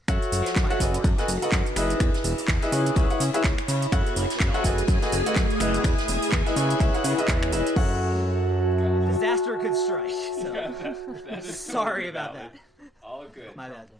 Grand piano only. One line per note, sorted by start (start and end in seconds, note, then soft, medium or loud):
0.08 0.65 F#4 loud
0.08 0.65 A4 medium
0.08 0.65 C#5 medium
0.08 0.65 E5 medium
0.08 0.65 F#5 loud
0.70 0.79 F#4 loud
0.70 0.79 A4 medium
0.70 0.79 C#5 medium
0.70 0.79 E5 medium
0.70 0.79 F#5 loud
0.80 0.94 F#4 medium
0.80 0.94 A4 medium
0.80 0.94 B4 medium
0.80 0.94 D#5 medium
0.80 0.94 G#5 medium
1.18 1.28 F#4 medium
1.18 1.28 A4 medium
1.18 1.28 B4 medium
1.18 1.28 D#5 medium
1.18 1.28 G#5 loud
1.42 1.60 F#4 medium
1.42 1.60 A4 medium
1.42 1.60 B4 medium
1.42 1.60 D#5 medium
1.42 1.60 F#5 medium
1.76 2.59 E4 medium
1.76 2.59 G#4 medium
1.76 2.59 B4 medium
1.76 2.59 D#5 medium
1.76 2.59 E5 medium
2.62 2.70 E4 medium
2.62 2.70 G#4 medium
2.62 2.70 B4 medium
2.62 2.70 D#5 medium
2.62 2.70 E5 loud
2.72 2.94 E4 medium
2.72 2.94 G#4 medium
2.72 2.94 B4 medium
2.72 2.94 C#5 medium
2.72 2.94 G#5 loud
2.96 3.08 E4 loud
2.96 3.08 G#4 medium
2.96 3.08 B4 medium
2.96 3.08 C#5 medium
2.96 3.08 E5 loud
3.10 3.20 E4 medium
3.10 3.20 G#4 medium
3.10 3.20 B4 medium
3.10 3.20 C#5 medium
3.10 3.20 F#5 loud
3.34 3.44 E4 loud
3.34 3.44 G#4 medium
3.34 3.44 B4 medium
3.34 3.44 C#5 medium
3.34 3.44 E5 loud
3.92 4.12 F#4 medium
3.92 4.12 A4 medium
3.92 4.12 C#5 medium
3.92 4.12 E5 medium
3.92 4.12 F#5 loud
4.54 4.63 F#4 loud
4.54 4.63 A4 medium
4.54 4.63 C#5 loud
4.54 4.63 E5 medium
4.54 4.63 F#5 loud
4.64 4.78 F#4 medium
4.64 4.78 A4 medium
4.64 4.78 B4 medium
4.64 4.78 D#5 medium
4.64 4.78 G#5 loud
5.02 5.12 F#4 medium
5.02 5.12 A4 medium
5.02 5.12 B4 medium
5.02 5.12 D#5 medium
5.02 5.12 G#5 loud
5.26 5.44 F#4 medium
5.26 5.44 A4 medium
5.26 5.44 B4 medium
5.26 5.44 D#5 medium
5.26 5.44 F#5 medium
5.60 6.43 E4 medium
5.60 6.43 G#4 medium
5.60 6.43 B4 medium
5.60 6.43 D#5 medium
5.60 6.43 E5 medium
6.46 6.54 E4 medium
6.46 6.54 G#4 medium
6.46 6.54 B4 medium
6.46 6.54 D#5 medium
6.46 6.54 E5 loud
6.56 6.78 E4 medium
6.56 6.78 G#4 medium
6.56 6.78 B4 medium
6.56 6.78 C#5 medium
6.56 6.78 G#5 loud
6.80 6.92 E4 loud
6.80 6.92 G#4 medium
6.80 6.92 B4 medium
6.80 6.92 C#5 medium
6.80 6.92 E5 loud
6.94 7.02 E4 loud
6.94 7.02 G#4 medium
6.94 7.02 B4 medium
6.94 7.02 C#5 medium
6.94 7.02 F#5 loud
7.04 7.16 E4 medium
7.04 7.16 G#4 medium
7.04 7.16 B4 medium
7.04 7.16 C#5 medium
7.04 7.16 F#5 medium
7.18 7.50 E4 medium
7.18 7.50 G#4 medium
7.18 7.50 B4 medium
7.18 7.50 D#5 medium
7.18 7.50 E5 medium
7.52 7.72 E4 medium
7.52 7.72 G#4 medium
7.52 7.72 B4 medium
7.52 7.72 D#5 medium
7.52 7.72 E5 medium
7.76 11.75 F#4 medium
7.76 11.75 A4 medium
7.76 11.75 C#5 medium
7.76 11.75 E5 medium
7.76 11.75 F#5 loud